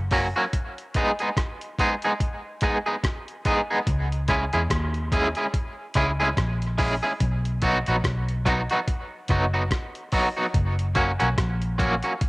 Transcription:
Already playing: F#1
0.11 F#3 A#3 C#4 F#4, kick, open hi-hat
0.36 F#3 A#3 C#4 F#4
0.53 kick, closed hi-hat
0.78 closed hi-hat
0.94 G#3 B3 D#4 G#4, kick, closed hi-hat
1.19 G#3 B3 D#4 G#4, closed hi-hat
1.37 kick, cross-stick, closed hi-hat
1.61 closed hi-hat
1.79 G#3 B3 D#4 G#4, kick, closed hi-hat
2.02 B3 D#4 G#4, closed hi-hat
2.07 G#3
2.20 kick, closed hi-hat
2.61 G#3 B3 D#4 G#4, kick, closed hi-hat
2.86 G#3 B3 D#4 G#4
3.04 kick, cross-stick, closed hi-hat
3.28 closed hi-hat
3.45 G#3 B3 D#4 G#4, kick, closed hi-hat
3.70 G#3 B3 D#4 G#4
3.87 C#2, kick, closed hi-hat
4.12 closed hi-hat
4.28 G#3 C#4 E4 G#4, kick, closed hi-hat
4.53 E2 G#3 C#4 E4 G#4, closed hi-hat
4.70 D#2, kick, cross-stick, closed hi-hat
4.94 closed hi-hat
5.12 G#3 C#4 E4 G#4, kick, closed hi-hat
5.35 G#3 C#4 E4 G#4, closed hi-hat
5.54 kick, closed hi-hat
5.94 C#2 G#3 C#4 E4 G#4, kick, cross-stick, closed hi-hat
6.20 G#3 C#4 E4 G#4
6.37 A#1, kick, cross-stick, closed hi-hat
6.62 closed hi-hat
6.78 G#3 C#4 E4 G#4, kick, open hi-hat
7.03 G#3 C#4 E4 G#4
7.20 B1, kick, closed hi-hat
7.45 closed hi-hat
7.62 F#3 B3 D#4 F#4, kick, closed hi-hat
7.86 A#1 F#3 B3 D#4 F#4, closed hi-hat
8.04 B1, kick, cross-stick, closed hi-hat
8.29 closed hi-hat
8.46 F#3 B3 D#4 F#4, kick, closed hi-hat
8.70 F#3 B3 D#4 F#4, closed hi-hat
8.88 kick, closed hi-hat
9.28 F#1 F#3 B3 D#4 F#4, kick, cross-stick, closed hi-hat
9.54 F#3 B3 D#4 F#4
9.71 kick, cross-stick, closed hi-hat
9.95 closed hi-hat
10.12 F#3 B3 D#4 F#4, kick, open hi-hat
10.37 F#3 B3 D#4 F#4
10.54 F#1, kick, closed hi-hat
10.79 closed hi-hat
10.95 F#3 A#3 C#4 F#4, kick, closed hi-hat
11.20 B1 F#3 A#3 C#4 F#4, closed hi-hat
11.38 A#1, kick, cross-stick, closed hi-hat
11.62 closed hi-hat
11.78 F#3 A#3 C#4 F#4, kick, closed hi-hat
12.03 F#3 A#3 C#4 F#4, closed hi-hat
12.21 kick, closed hi-hat

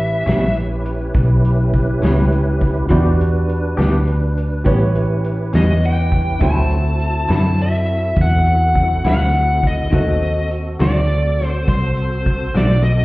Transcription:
Already playing: A1 C#4 E4 G4 B4 C#5 E5
0.26 A#1 A2 G3 B3 C#4, snare, closed hi-hat
0.57 closed hi-hat
0.85 closed hi-hat
1.14 B1, kick, closed hi-hat
1.45 closed hi-hat
1.74 kick, closed hi-hat
2.02 C#2 A2 G3 B3 C#4, snare, closed hi-hat
2.32 closed hi-hat
2.61 kick, closed hi-hat
2.88 E2 E3 B3 D4 F#4 G4 B4 D5, kick, closed hi-hat
3.21 closed hi-hat
3.49 closed hi-hat
3.77 D2 E3 B3 D4 G4, snare, closed hi-hat
4.07 closed hi-hat
4.37 closed hi-hat
4.64 A1 A2 G3 B3 C#4 E4 G4 B4 C#5, kick, closed hi-hat
4.95 closed hi-hat
5.24 closed hi-hat
5.53 E2 A2 G3 B3 C#4 D#5, snare, closed hi-hat
5.83 G5, closed hi-hat
6.12 kick, closed hi-hat
6.39 D2 D3 F#3 C4 E4 F#4 A4 C5 A5, kick, closed hi-hat
6.43 E4
6.71 closed hi-hat
6.99 closed hi-hat
7.29 F#2 D3 F#3 C4 E4 A5, snare, closed hi-hat
7.58 E5, closed hi-hat
7.87 closed hi-hat
8.16 E2, kick, closed hi-hat
8.21 F#5
8.46 closed hi-hat
8.75 kick, closed hi-hat
9.04 D2 D3 F#3 C4 E4, snare, closed hi-hat
9.09 F#5
9.34 closed hi-hat
9.63 D#5, kick, closed hi-hat
9.90 D#2 D#3 A3 C4 F#4 A4 C5, kick, closed hi-hat
10.23 closed hi-hat
10.51 closed hi-hat
10.79 D2 D#3 A3 C4 F#4 D5, snare, closed hi-hat
11.09 closed hi-hat
11.39 snare, closed hi-hat
11.45 C5
11.68 C2 C5, kick, closed hi-hat
11.97 closed hi-hat
12.26 kick, closed hi-hat
12.55 B1 D#3 A3 C4 F#4 D5, snare, closed hi-hat
12.84 D#5, closed hi-hat

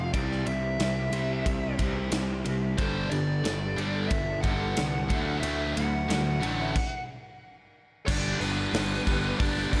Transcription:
Already playing: F1 F2 C3 F3 A3 C4 F4 F5
0.12 C2 C3 E3 G3 C4 G4 D5, kick, ride
0.32 snare
0.46 C2 C3 E3 G3 C4 G4 E5, ride
0.79 C2 C3 E3 G3 C4 G4, snare, ride
0.96 G3 C4 G4
1.12 C2 C3 G3 C4, muted clean electric guitar stroke, ride
1.30 G3 C4 G4
1.45 C2 C3 G3, kick, ride
1.62 G3 C4 G4
1.78 C2 C3 E3 G3 C4 G4, kick, ride
1.95 G3 C4 G4
2.11 C2 C3 E3 G3 C4 G4, snare, ride
2.28 G3 C4 G4
2.44 C2 C3 E3 G3 C4 G4, ride
2.77 G1 G2 D3 G3 D4 A4 C5, kick, ride
3.09 G1 G2 D3 G3 B3 D4 D5, ride
3.14 A4
3.45 G1 G2 D3 G3 B3 D4 A4, snare, ride
3.62 B3 D4 A4
3.77 G1 G2 D3 G3, muted clean electric guitar stroke, ride
3.95 B3 D4 A4
4.08 G1 G2 D3 E5, kick, ride
4.29 B3 D4 A4
4.41 G1 G2 D3 G3 B3 F#5, kick, ride
4.46 D4 A4
4.61 B3 D4 A4
4.76 C2 G2 D3 G3 B3 D4 A4, snare, ride
4.94 B3 D4 A4
5.09 D2 D3 F#3 A3 D4 E4, kick, ride
5.40 D2 D3 F#3 A3 D4 E5, ride
5.44 A3 D4 E4
5.74 D2 D3 F#3 A3 D4 F#5, ride
5.78 E4
6.08 D2 D3 F#3 A3 D4 E4, snare, ride
6.26 A3 D4 E4
6.41 A1 D3 F#3 A3 D4, muted clean electric guitar stroke, ride
6.60 A3 D4 E4
6.76 kick, crash
8.06 G1 G2 D3 G3 B3 D4 G4 D5 A5, kick, crash
8.40 G1 G2 D3 G3 B3 D4 B4, open hi-hat
8.73 G1 G2 D3 G3 B3 D4, snare, open hi-hat
9.07 G1 G2 D3 G3 B3 D4, kick, open hi-hat
9.39 G1 G2 D3 G3 B3 D4 D5, kick, open hi-hat
9.57 snare
9.72 D2 G2 D3 G3 B3 D4 D5, kick, open hi-hat

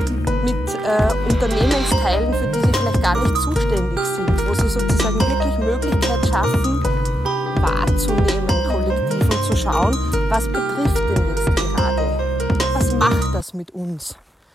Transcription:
Already playing: C2 C3 A#3 D#4
0.07 closed hi-hat
0.17 D2
0.27 G1 G3 D4 B4, closed hi-hat
0.48 closed hi-hat
0.58 D2
0.67 G4
0.88 G4
0.99 G1, kick
1.09 B4, closed hi-hat, reverse cymbal
1.30 G1, kick, closed hi-hat
1.51 G4, closed hi-hat
1.61 G1, kick
1.71 snare, closed hi-hat
1.81 F1
1.91 C2 C3 A#3 D#4 C5 A#5, kick, closed hi-hat, impact
2.12 D#5
2.32 C5
2.43 D#3
2.53 A#4, closed hi-hat
2.63 G2, kick
2.73 C5 C6, snare, closed hi-hat
2.94 A#1, kick, closed hi-hat
3.04 closed hi-hat
3.15 A#4 D6
3.25 C2, kick
3.35 D#6, closed hi-hat
3.46 D#2
3.56 G1 G3 F4 A#4, closed hi-hat
3.76 A#1, closed hi-hat
3.87 G1
3.97 G4 F6
4.18 G4
4.28 G1, kick
4.38 A#4, closed hi-hat
4.48 G2
4.59 G1, kick, closed hi-hat
4.79 A#4, closed hi-hat
4.90 G1, kick
5.00 D6, snare, closed hi-hat
5.20 C2 C3 A#3 D#4 C5 A#5, kick, closed hi-hat
5.40 D#5
5.61 C5
5.82 A#4, closed hi-hat
5.92 C2, kick
6.02 C5 C6, snare, closed hi-hat
6.23 C2, kick, closed hi-hat
6.33 closed hi-hat
6.43 C3 A#4 D6
6.54 C2, kick
6.64 D#6, closed hi-hat
6.74 D2
6.85 G1 G3 D4 B4, closed hi-hat
7.05 closed hi-hat
7.16 D2
7.25 G4 B5
7.46 G4
7.57 G1, kick
7.67 B4, closed hi-hat
7.87 G1, kick, closed hi-hat
8.08 G4, closed hi-hat
8.18 G1, kick
8.28 snare, closed hi-hat
8.39 F1
8.49 C2 C3 A#3 D#4 C5 A#5, kick, closed hi-hat
8.70 D#5
8.90 C5
9.00 D#3
9.10 A#4, closed hi-hat
9.21 G2, kick
9.31 C5 C6, snare, closed hi-hat
9.52 A#1, kick, closed hi-hat
9.61 closed hi-hat
9.72 A#4 D6
9.83 C2, kick
9.93 D#6, closed hi-hat
10.03 D#2
10.13 G1 G3 F4 A#4, closed hi-hat
10.34 A#1, closed hi-hat
10.44 G1
10.54 G4 F6
10.75 G4
10.85 G1, kick
10.95 A#4, closed hi-hat
11.06 G2
11.16 G1, kick, closed hi-hat
11.36 A#4, closed hi-hat
11.47 G1, kick
11.57 D6, snare, closed hi-hat
11.78 C2 C3 A#3 D#4 C5 A#5, kick, closed hi-hat
11.98 D#5
12.19 C5
12.40 A#4, closed hi-hat
12.50 C2, kick
12.60 C5 C6, snare, closed hi-hat
12.81 C2, kick, closed hi-hat
12.90 closed hi-hat
13.01 C3 A#4 D6
13.11 C2, kick
13.22 D#6, closed hi-hat
13.32 D2

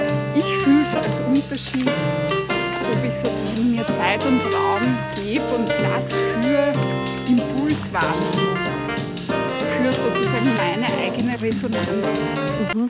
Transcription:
Already playing: D3 A3 G4 C5 D5
0.00 D4
0.08 C2, ride
0.40 G4, hi-hat pedal, ride
0.60 kick, ride
0.64 F4
0.71 hi-hat pedal
0.91 A#1 F3 A#3 D#4 A4 C5, ride
0.96 D#4
1.03 C2 D4, ride
1.35 hi-hat pedal, ride
1.54 ride
1.66 hi-hat pedal, ride
1.86 D#3 F3 A#3 D4 A4 C5, muted upright bass stroke, ride
1.97 C2, ride
2.29 G4, hi-hat pedal, ride
2.49 G3 C4 F4 A#4 D5, snare, ride
2.62 hi-hat pedal
2.72 snare
2.80 G3 C4 D#4 F4 A#4 C5, snare, ride
2.92 C2 D4, ride
3.24 A3 D4 G4 C5 D#5, hi-hat pedal, ride
3.34 snare
3.45 snare
3.56 ride
3.77 D#4, muted upright bass stroke
3.87 G1 G3 C4 F4 A#4 D5, ride
4.19 F3 A#3 D#4 A4 C5, hi-hat pedal, ride
4.40 G4, ride
4.51 hi-hat pedal, ride
4.72 ride
4.76 F4
4.83 C2 D#4, ride
5.16 hi-hat pedal, ride
5.35 A#3 D#4 A4 D5 F5, ride
5.47 hi-hat pedal
5.66 B1 D4, ride
5.79 C2 G3 C4 F4 A#4 D5, ride
6.10 A#3 D#4 G4 A4 D5 F5, snare, hi-hat pedal, ride
6.31 D#4, kick
6.42 D4, hi-hat pedal, ride
6.74 C2 G3 C4 F4 A#4 D5, ride
7.06 hi-hat pedal, ride
7.26 ride
7.37 D3 A3 G4 C5 D#5, hi-hat pedal, ride
7.58 ride
7.69 G2, snare, ride
7.89 kick
8.00 D#2 F3 A#3 D#4 A4 C5, hi-hat pedal, ride
8.12 snare
8.21 snare, ride
8.33 D2, hi-hat pedal, ride
8.38 G4
8.53 F4, muted upright bass stroke, kick
8.65 C2 D3 A3 G4 C5 D#5, ride
8.69 D#4
8.88 A#3
8.96 A#1, hi-hat pedal, ride
9.17 ride
9.29 A1 G3 C4 D#4 F4 A#4 D5, hi-hat pedal
9.49 C4, muted upright bass stroke, ride
9.60 G1 F3 A#3 D4 D#4 A4 C5, ride
9.83 C4
9.91 A#1 G3 C4 F4 A#4 D5, hi-hat pedal, ride
9.97 D#4
10.15 G4
10.23 C2 F4, hi-hat pedal, ride
10.34 snare
10.44 D#4, snare, ride
10.55 D#2 D4, ride
10.87 A#2 G3 C4 F4 A#4 D5, hi-hat pedal, ride
11.08 ride
11.19 A2, ride
11.50 G2, ride
11.72 F3, snare, ride
11.82 F2, hi-hat pedal, ride
11.87 G3
12.03 D3 A3 G4 C5 D#5, muted upright bass stroke, ride
12.14 D#2 A#3, hi-hat pedal, ride
12.36 C#4, ride
12.46 C2, ride
12.50 D4
12.69 F4

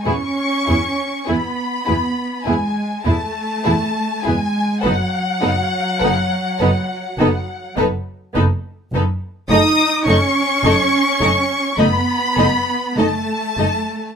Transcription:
0.03 E2 B3 C#4 E4 G#4 C#6
0.66 E2 B3 E4 G#4
1.27 E2 B3 E4 G#4 B5
1.85 E2 B3 E4 G#4
2.45 E2 G#3 B3 E4 G#4 G#5
3.04 E2 A3 B3 E4 G#4 A5
3.64 E2 B3 E4 G#4
4.22 E2 G#3 B3 E4 G#4 G#5
4.82 F#1 F#3 B3 D#4 A4 B4 F#5
5.41 F#1 B3 D#4 A4 B4
6.00 F#1 B3 D#4 A4 B4
6.60 F#1 B3 D#4 A4 B4
7.18 F#1 B3 D#4 A4 B4
7.75 F#1 B3 D#4 A4 B4
8.34 F#1 B3 D#4 A4 B4
8.93 F#1 B3 D#4 A4 B4
9.49 F#1 A3 D#4 A4 D#5 D#6
10.06 F#1 A3 C#4 D#4 A4 D#5 C#6
10.63 F#1 A3 D#4 A4 D#5
11.21 F#1 A3 D#4 A4 D#5
11.78 F#1 A3 B3 D#4 A4 D#5 B5
12.37 F#1 A3 D#4 A4 D#5
12.97 F#1 A3 D#4 A4 D#5 A5
13.57 F#1 A3 D#4 A4 D#5

